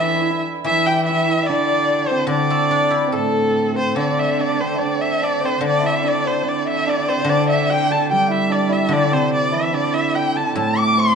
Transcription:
Already playing: E3 C4 D4 G4 A4 E5
0.01 E4
0.08 E4
0.15 E4
0.21 E4
0.30 E4
0.64 E3 E4 E5
0.68 E3
0.86 G4 G5
1.04 E5
1.09 E4
1.43 D5
1.49 D3 D4
2.06 C5
2.11 C4
2.27 D3 D5
2.31 D3 D4
2.50 A3
2.71 D4
2.90 E4
3.07 C4
3.12 A2 A3 A4
3.75 C4 C5
3.96 D3 D4 D5
4.19 E5
4.39 D4 D5
4.55 D4
4.60 C4 C5
4.74 E5
4.78 D3 D4 D5
5.00 E5
5.18 D5
5.22 D4 D5
5.41 C4 C5
5.45 C5
5.60 D3 D4 D5
5.67 D5
5.80 E4 E5
5.86 E5
6.00 D4 D5
6.08 D5
6.24 C5
6.44 D3 D4 D5
6.49 D5
6.65 E5
6.86 D4 D5
7.08 C4 C5
7.25 D3 D5
7.29 D4 D5
7.49 E5
7.70 G4 G5
7.90 A4 A5
8.09 G3 G4 G5
8.26 E4 E5 G5
8.31 E5
8.50 D4 D5
8.69 E4 E5
8.89 D3 D4 D5
8.93 D3 D5
9.05 D4
9.11 C3 C4 C5
9.34 D5
9.51 E3 E4 E5
9.72 D3 D4 D5
9.94 E4 E5
10.15 G4 G5
10.36 A4 A5
10.55 A2 A3 A4 A5
10.62 G5
10.68 A5
10.76 D5 D6
10.97 C5 C6

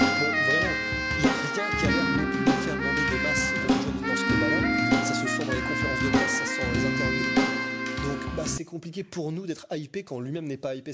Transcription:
Already playing: G2 A#3 D#4 G#4 F5 G5
0.00 snare, hi-hat pedal, ride
0.33 D#5
0.50 ride
0.61 kick, ride
0.66 C5
0.92 kick
1.11 D#2, kick, ride
1.23 snare, hi-hat pedal, ride
1.28 A#4
1.43 snare
1.58 G#4
1.71 C#2, kick, ride
1.83 D#2 G3 C4 C#4, kick, ride
1.87 F4 A#4
2.15 G4, kick
2.34 C#2, ride
2.46 snare, hi-hat pedal, ride
2.79 A#4
2.97 ride
3.07 kick, ride
3.11 C5
3.37 kick, snare
3.56 D#2, ride
3.68 G3 C4 C#4 G4, snare, hi-hat pedal, ride
3.87 kick
4.04 A#4
4.17 ride
4.27 G#1 A#3 C4 D#4, kick, ride
4.31 F4
4.60 kick
4.64 F5
4.78 A#1, ride
4.91 snare, hi-hat pedal, ride
5.25 D#5
5.41 ride
5.49 C#5, ride
5.53 C5, kick
5.82 kick
6.00 G#1, kick, ride
6.13 A#4, snare, hi-hat pedal, ride
6.33 snare
6.47 C5
6.61 A#1, kick, ride
6.71 C2 A#3 C4 E4, kick, ride
6.75 G4
7.05 kick
7.24 A#1, ride
7.36 snare, hi-hat pedal, ride
7.86 ride
7.97 kick, ride
8.27 kick
8.45 C2, ride

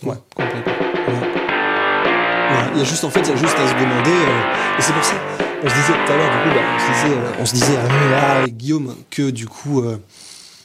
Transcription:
0.39 snare
0.66 snare
0.80 snare
0.94 snare
1.08 snare
1.22 snare
1.35 snare
1.49 G1 G2 D3 G3, kick, ride
1.76 ride
2.04 A#1 A#2 F3 A#3, snare, ride
2.32 ride
2.60 G1 G2 D3, kick, ride
2.88 ride
3.15 G1 G2 D3, snare, ride
3.44 G#1 G#2 D#3 G#3, kick, ride
3.71 kick, ride
3.99 C2 C3 G3 C4, kick, ride
4.27 snare, ride
4.55 G1 G2 D3 G3, kick, ride
4.83 ride
5.10 G1 G2 D3, ride
5.39 snare, ride
5.67 D2 D3 A3 D4, kick, ride
5.94 G1 G2 D3 G3, kick, ride
6.23 ride
6.50 A#1 A#2 F3 A#3, snare, ride
6.78 ride
7.06 G1 G2 D3, kick, ride
7.34 ride
7.61 G1 G2 D3, snare, ride
7.90 G#1 G#2 D#3 G#3, kick, ride
8.18 kick, ride

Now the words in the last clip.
quoi. complètement. Ouais. Voilà, il y a juste en fait, il y a juste à se demander euh, et c'est pour ça, on se disait tout à l'heure du coup bah on se disait euh, on se disait à, à Guillaume que du coup euh,